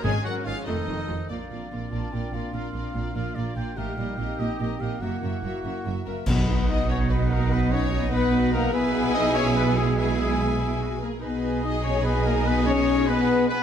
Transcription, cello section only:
\new Staff \with { instrumentName = "Cello section" } { \clef bass \time 6/8 \key f \phrygian \tempo 4. = 97 aes,8 r8 aes,8 f,8 f,8 f,8 | \key bes \major bes,8 bes,8 bes,8 bes,8 bes,8 bes,8 | bes,8 bes,8 bes,8 bes,8 bes,8 bes,8 | bes,8 bes,8 bes,8 bes,8 bes,8 bes,8 |
ges,8 ges,8 ges,8 ges,8 ges,8 ges,8 | \key b \major b,2.~ | b,2. | b,2.~ |
b,2~ b,8 r8 | b,2.~ | b,2. | }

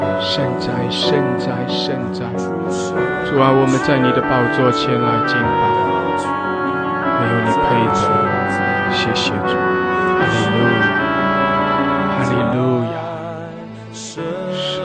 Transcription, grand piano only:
<<
  \new Staff \with { instrumentName = "Grand piano" } { \time 3/4 \key b \minor \tempo 4 = 74 <b' e''>4 <fis' b' d''>4 r4 | r2. | r2. | r2. |
r2. | }
  \new Staff \with { instrumentName = "Grand piano" } { \time 3/4 \key b \minor \tuplet 3/2 { fis,8 <fis b d'>8 <fis b d'>8 <fis b d'>8 <fis b d'>8 <fis b d'>8 fis,8 <fis ais cis'>8 <fis ais cis'>8 } | <b,, b,>16 b16 d'16 e'16 d'16 b16 d'16 e'16 d'16 b16 d'16 b16 | <fis,, fis,>16 fis16 cis'16 d'16 cis'16 fis16 cis'16 d'16 cis'16 fis16 cis'16 fis16 | <g,, g,>16 fis16 b16 cis'16 b16 fis16 b16 cis'16 b16 fis16 b16 fis16 |
<e,, e,>16 g16 cis'16 d'16 cis'16 g16 cis'16 d'16 cis'16 g16 cis'16 g16 | }
>>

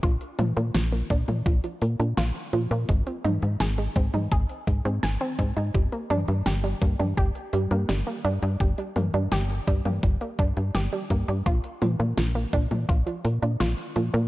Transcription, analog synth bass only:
\new Staff \with { instrumentName = "Analog synth bass" } { \clef bass \time 4/4 \key g \phrygian \tempo 4 = 84 bes,,16 r16 bes,16 bes,16 bes,,8 bes,16 bes,16 bes,,16 r16 bes,16 bes,16 bes,,16 r16 bes,16 bes,16 | aes,,16 r16 aes,16 aes,16 aes,,8 aes,16 aes,16 aes,,16 r16 aes,16 aes,16 aes,,16 r16 aes,16 aes,16 | g,,16 r16 g,16 g,16 g,,8 g,16 g,16 g,,16 r16 g,16 g,16 g,,16 r16 g,16 g,16 | g,,16 r16 g,16 g,16 g,,8 g,16 g,16 g,,16 r16 g,16 g,16 g,,16 r16 g,16 g,16 |
bes,,16 r16 bes,16 bes,16 bes,,8 bes,16 bes,16 bes,,16 r16 bes,16 bes,16 bes,,16 r16 bes,16 bes,16 | }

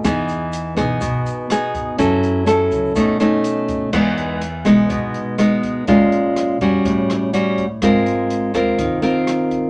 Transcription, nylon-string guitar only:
\new Staff \with { instrumentName = "Nylon-string guitar" } { \time 4/4 \key e \major \tempo 4 = 124 << { <b dis' gis'>4. <b dis' gis'>4. <b dis' gis'>4 | <cis' e' a'>4 <cis' e' a'>4 <a cis' dis'>8 <a cis' dis'>4. | <gis b dis'>4 r8 <gis b dis'>4. <gis b dis'>4 | <gis cis' eis'>4. <g cis' fis'>4. <g cis' fis'>8 r8 |
<bis eis' ais'>4. <bis eis' ais'>4 <bis eis' ais'>4. | } \\ { e2 b,2 | fis2 b,2 | e2 b,2 | ais,2 a,2 |
gis2 dis2 | } >> }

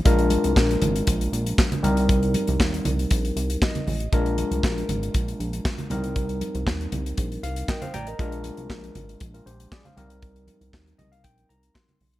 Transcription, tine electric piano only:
\new Staff \with { instrumentName = "Tine electric piano" } { \time 4/4 \key c \minor \tempo 4 = 118 << { r1 | r2. ees''4 | r1 | r2 r8 f''8 <bes' ees'' g''>16 <c'' f''>16 <d'' g'' bes''>16 <bes' ees''>16~ |
<bes' ees''>16 r2 <f' bes'>16 <g' c''>8 <aes' d''>16 <c'' f''>8 r16 | r4. ees''16 f''16 g''8 bes''8 c'''4 | } \\ { <aes d' f' bes'>2.~ <aes d' f' bes'>8 <g c' ees' bes'>8~ | <g c' ees' bes'>2.~ <g c' ees' bes'>8 r8 | <aes d' f' bes'>2.~ <aes d' f' bes'>8 <g c' ees' bes'>8~ | <g c' ees' bes'>2.~ <g c' ees' bes'>8 r8 |
<aes d' f' bes'>2.~ <aes d' f' bes'>8 <g c' ees' bes'>8~ | <g c' ees' bes'>2.~ <g c' ees' bes'>8 r8 | } >> }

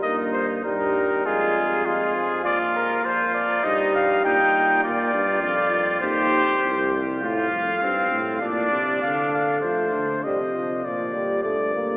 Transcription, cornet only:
\new Staff \with { instrumentName = "Cornet" } { \time 4/4 \key ees \major \tempo 4 = 100 ees''8 c''8 bes'4 aes'4 f'4 | d''8 bes'8 c''8 d''8 ees''8 f''8 g''4 | d''4 d''4 c''4. r8 | f''2 d''4 f''8 f''8 |
c''4 ees''4 d''4 d''4 | }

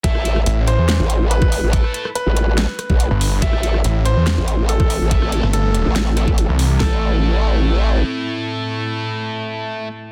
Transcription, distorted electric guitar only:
\new Staff \with { instrumentName = "Distorted electric guitar" } { \time 4/4 \key a \minor \tempo 4 = 142 <a e' a'>8 <a e' a'>8 r2. | <a e' a'>8 <a e' a'>8 r2. | <a e' a'>8 <a e' a'>8 r2. | <a e' a'>8 <a e' a'>8 r4. <a e' a'>8 r4 |
<a e' a'>1~ | <a e' a'>1 | }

